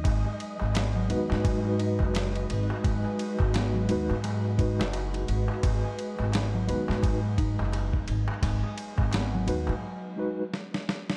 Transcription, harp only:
X:1
M:4/4
L:1/16
Q:"Swing 16ths" 1/4=86
K:G#m
V:1 name="Harp" clef=bass
G, G2 G, B, F, B, G, G, z D G, z4 | G, G2 G, B, F, B, G, G, z D G, z4 | G, G2 G, B, F, B, G, G, z D G, z4 | G, G2 G, B, F, B, G, z8 |]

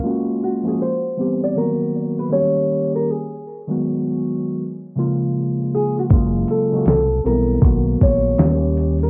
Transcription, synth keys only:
X:1
M:4/4
L:1/16
Q:"Swing 16ths" 1/4=79
K:F#
V:1 name="Synth keys"
[G,A,CEF]2 z [E,G,A,CF] z2 [=E,=G,B,=C=G]2 [D,F,A,B,F]3 z [D,G,A,^CG]3 z | z3 [D,F,G,B,F]4- [D,F,G,B,F] z2 [C,E,G,A,E]4- [C,E,G,A,E] z | [C,F,G,A,E]2 z [C,F,G,A,F] z2 [=E,=G,B,=C=E]2 [D,F,A,B,F]3 z [D,G,A,^C=G]3 z |]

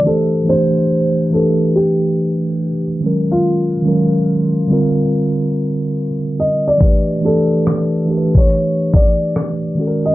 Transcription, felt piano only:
X:1
M:4/4
L:1/16
Q:"Swing 16ths" 1/4=71
K:Em
V:1 name="Felt piano"
A2 c4 A2 G4- G z2 =F- | =F12- F2 ^d =d- | d2 A4- A ^c3 d4- d ^d |]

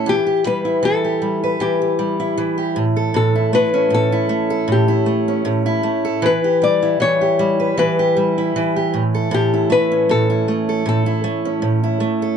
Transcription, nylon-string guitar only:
X:1
M:4/4
L:1/8
Q:"Swing 16ths" 1/4=78
K:Amix
V:1 name="Nylon-string guitar"
G B A2 G3 z | A B A2 G3 z | B d c2 B3 z | G B A2 A3 z |]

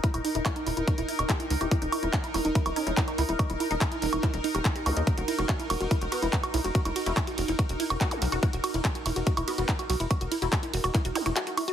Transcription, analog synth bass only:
X:1
M:4/4
L:1/16
Q:1/4=143
K:none
V:1 name="Analog synth bass" clef=bass
z _E,,, z E,,, z2 E,,, E,,, z E,,, z E,,, z2 _D,, E,,, | z _E,,, z E,,, z2 E,,, E,,, z E,,, z E,,, z2 _D,, E,,, | z _E,,, z E,,, z2 E,,, E,,, z E,,, z E,,, z2 _D,, _E,, | z E,,, z E,,, z2 E,,, E,,, z E,,, z E,,, z2 B,,, E,,, |
z E,,, z E,,, z2 E,,, E,,, z E,,, z E,,, z2 B,,, E,,, | z E,,, z E,,, z2 E,,, E,,, z E,,, z E,,, z2 B,,, E,,, | z E,,, z E,,, z2 E,,, E,,, z E,,, z E,,, z4 |]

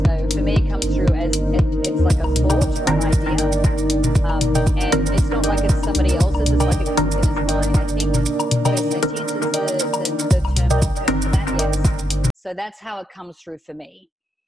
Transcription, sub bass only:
X:1
M:4/4
L:1/16
Q:"Swing 16ths" 1/4=117
K:Cm
V:1 name="Sub bass" clef=bass
G,,,4- G,,, z G,,,6- G,,, z2 E,, | C,,4 z2 G,,,8- G,,,2- | G,,,4- G,,, z G,,,6- G,,, z C,, z | C,,4 z2 G,,,8- G,,,2 |
z16 | C,,4 z2 G,,,8- G,,,2 |]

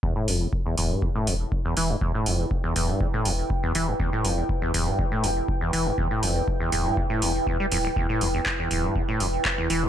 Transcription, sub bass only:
X:1
M:4/4
L:1/8
Q:1/4=121
K:Ephr
V:1 name="Sub bass" clef=bass
z E,,, z D,,, z E,,, z E,,, | z E,,, z D,,, z E,,, z E,,, | z E,,, z D,,, z E,,, z E,,, | z E,,, z D,,, z E,,, z D,,, |
z E,,, z D,,, z E,,, z E,,, |]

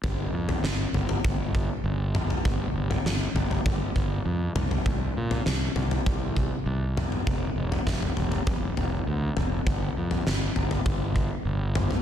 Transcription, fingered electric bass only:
X:1
M:4/4
L:1/8
Q:1/4=100
K:Gm
V:1 name="Fingered electric bass" clef=bass
G,,, F,, G,,, G,,, G,,,2 G,,,2 | G,,, G,,, G,,, G,,, G,,, G,,, F,, C,, | C,, B,, C,, C,, C,,2 C,,2 | F,,, F,,, F,,, F,,, F,,, F,,, D,, F,,, |
G,,, F,, G,,, G,,, G,,,2 G,,,2 |]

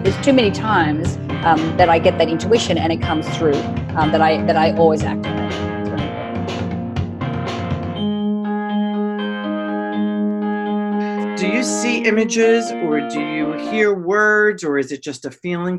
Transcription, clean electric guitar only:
X:1
M:4/4
L:1/8
Q:1/4=122
K:Ablyd
V:1 name="Clean electric guitar"
[CDGc]4- [CDGc] [CDGc] [CDGc] [B,CFc]- | [B,CFc]4 [B,CFc] [B,CFc]2 z | [A,EAc]4- [A,EAc] [A,EAc] [A,EAc]2 | [B,CFc]4- [B,CFc] [B,CFc] [B,CFc]2 |
A,2 A A, A c E A | A,2 A A, A c E A | B,2 F B, F c D F |]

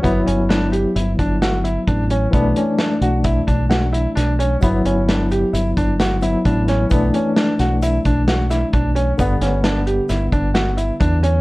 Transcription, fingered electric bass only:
X:1
M:5/4
L:1/8
Q:1/4=131
K:Glyd
V:1 name="Fingered electric bass" clef=bass
G,,, G,,,3 G,,, G,,,3 A,,,2 | B,,, z2 B,,,2 B,,,3 B,,,2 | G,,, G,,,3 G,,, G,,,3 A,,,2 | B,,, z2 B,,,2 B,,,3 B,,,2 |
G,,, G,,,3 G,,, G,,,3 E,,2 |]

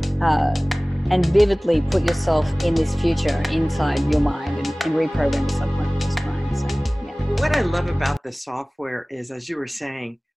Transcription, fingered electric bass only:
X:1
M:4/4
L:1/8
Q:1/4=88
K:B
V:1 name="Fingered electric bass" clef=bass
F,,,3 C,, z F,,,3 | F,,,3 C,, F,,, z2 F,,,- | F,,,3 C,, z F,,,3 |]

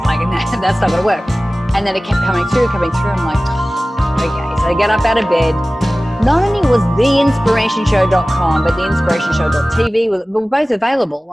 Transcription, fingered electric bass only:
X:1
M:4/4
L:1/16
Q:"Swing 16ths" 1/4=73
K:Cdor
V:1 name="Fingered electric bass" clef=bass
B,,,3 A,,,2 z B,,,3 z B,,,2 C,,2 =B,,,2 | C,,2 z C,,3 D,,4 C,,2 B,,,2 A,,,2 | B,,,3 A,,,2 z B,,,2 C,, D,, z E,, z D,, E,,, =E,,, |]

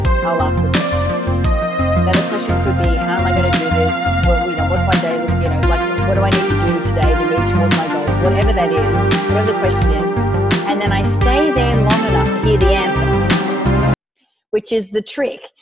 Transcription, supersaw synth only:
X:1
M:4/4
L:1/8
Q:1/4=86
K:Gm
V:1 name="Supersaw synth"
c z d z e3 f- | f8 | F z G z F3 G- | G8 |
G z A z G3 F |]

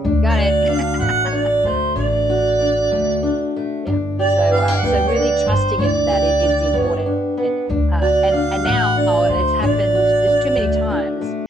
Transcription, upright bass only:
X:1
M:12/8
L:1/8
Q:3/8=63
K:D
V:1 name="Upright bass" clef=bass
D,,3 A,,,2 D,, A,,,3 D,, z2 | G,,,3 D,,2 G,,, D,,3 G,,, z2 | D,,3 A,,,2 D,, A,,,3 D,, z2 |]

